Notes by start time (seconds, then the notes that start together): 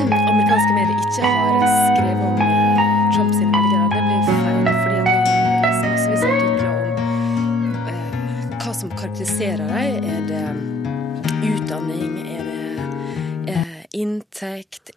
Already playing: G#2 D#4
0.07 G#3
0.12 G#5
0.46 B3 A#5
0.84 G#3
1.22 B3 B5
1.60 D#4 F#5
1.98 G#2
2.37 G#3 G#5
2.75 B3 A#5
3.14 G#3
3.54 B5
3.91 G#2 G#5
4.28 A#2 F#3 A#3 C#4 C#5
4.66 A#3 E5
5.06 B3 F#5
5.25 C#4
5.45 A#3
5.64 E5
5.83 C#4 D#5
6.21 D#4 C#5
6.59 A#2
6.97 A#3
7.37 C#4
7.68 B4
7.74 A#3
8.13 B2
8.51 A#2
8.90 G#2
9.28 G#3
9.68 B3
10.08 D#4
10.46 B2
10.85 C#3
11.24 D#3 A#3 D#4 G4 A#4
11.62 A#3
12.00 D#4
12.39 G4
12.77 C#3
13.16 D#3
13.55 E3